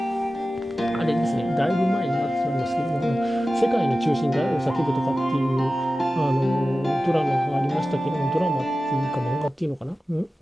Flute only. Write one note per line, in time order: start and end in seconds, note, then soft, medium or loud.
0.00 0.54 G5 medium
0.82 3.49 F5 medium
3.47 4.15 G5 medium
4.13 4.36 F5 medium
4.35 4.71 G5 medium
4.70 4.77 C6 medium
4.76 5.18 A#5 medium
5.17 5.51 C6 medium
5.51 5.59 C6 medium
5.57 5.98 A#5 medium
5.98 6.55 A5 loud
6.84 7.68 G5 medium
7.70 9.48 A5 medium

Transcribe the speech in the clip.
あれですね、だいぶ前になってしまいますけども、あの世界の中心で愛を叫ぶとかっていうあのドラマがありましたけれども、ドラマっていうか漫画っていうのかな、ん？